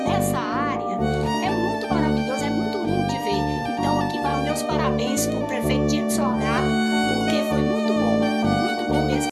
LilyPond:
<<
  \new Staff \with { instrumentName = "Violin" } { \time 2/4 \tempo 4 = 129 d''4 r4 | fis''8 bes''8 a''8. g''16 | fis''8 g''8 fis''4 | g''8 bes''8 a''8. g''16 |
bes''8 a''8 g''8 ees''8 | d''8. fis''16 d''16 ees''16 d''8~ | d''4. g''8 | fis''4. ees''8 |
d''4. g''8 | fis''4 fis''8 g''8 | }
  \new Staff \with { instrumentName = "Hammered dulcimer" } { \time 2/4 <bes d' fis'>8 r16 <bes d' bes'>16 r8 <bes d' g'>16 r16 | <a d' fis'>8 r16 <a d' fis'>16 r8 <a d' a'>16 r16 | <a d' a'>8 r16 <a d' a'>16 r8 <a d' a'>16 r16 | <bes d' g'>8 r16 <bes d' g'>16 r8 <bes d' g'>16 r16 |
<bes d' fis'>8 r16 <bes d' g'>16 r8 <bes d' g'>16 r16 | <a d' fis'>8 r16 <a d' fis'>16 r8 <a d' a'>16 r16 | <a d' fis'>8 r16 <a d' fis'>16 r8 <a d' fis'>16 r16 | <a d' fis'>8 r16 <a d' fis'>16 r8 <a d' fis'>16 r16 |
<a d' fis'>8 r16 <a d' a'>16 r8 <a d' fis'>16 r16 | <bes d' g'>8 r16 <bes d' fis'>16 r8 <bes d' bes'>16 r16 | }
  \new Staff \with { instrumentName = "Tuba" } { \clef bass \time 2/4 g,,4 a,,4 | d,4 a,,4 | d,4 a,,4 | g,,4 d,4 |
g,,4 d,4 | d,4 a,,4 | d,4 c,8 d,8 | d,8 r8 a,,4 |
d,8 r8 a,,4 | g,,8 r8 d,4 | }
>>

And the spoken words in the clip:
nessa área, é muito maravilhoso, é muito lindo de ver. Então aqui vai meus parabéns para o prefeito Diego Sorgato, porque foi muito bom, muito bom mesmo